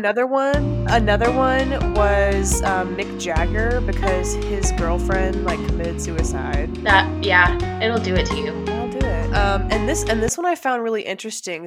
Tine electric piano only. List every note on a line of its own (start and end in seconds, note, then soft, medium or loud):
0.54 1.74 G3 medium
0.54 1.75 C4 medium
0.54 1.75 F4 medium
0.54 1.75 D5 medium
2.30 2.61 G3 medium
2.30 2.61 C4 medium
2.30 2.61 D4 medium
2.30 2.61 F4 medium
2.66 3.27 G3 medium
2.66 3.27 C4 medium
2.66 3.27 D4 medium
2.66 2.74 D#4 medium
2.73 3.31 F4 medium
3.36 4.57 G#3 medium
3.36 4.57 B3 medium
3.36 4.57 D#4 medium
3.36 4.57 F4 medium
4.77 5.08 G#3 medium
4.77 5.08 B3 medium
4.77 5.08 D4 medium
4.77 5.08 F4 medium
5.12 5.43 G#3 medium
5.12 5.43 B3 medium
5.12 5.44 D4 medium
5.12 5.44 G#4 medium
5.48 6.09 G#3 medium
5.48 6.09 B3 medium
5.48 6.09 D4 medium
5.48 6.09 G#4 medium
6.18 7.39 A#3 medium
6.18 7.39 C#4 medium
6.18 7.39 F4 medium
6.18 7.39 F#4 medium
7.95 8.25 F#3 medium
7.95 8.26 A#3 medium
7.95 8.26 C#4 medium
7.95 8.26 F#4 medium
8.30 8.91 F#3 medium
8.30 8.91 A#3 medium
8.30 8.92 C#4 medium
8.30 8.92 G#4 medium
9.00 10.21 G#3 medium
9.00 10.21 A#3 medium
9.00 10.21 C#4 medium
9.00 10.22 E4 medium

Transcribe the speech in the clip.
another one, another one was um, Mick Jagger because his girlfriend like committed suicide. that yeah, it'll do it to you. I'll do it. Um, and this and this one I found really interesting.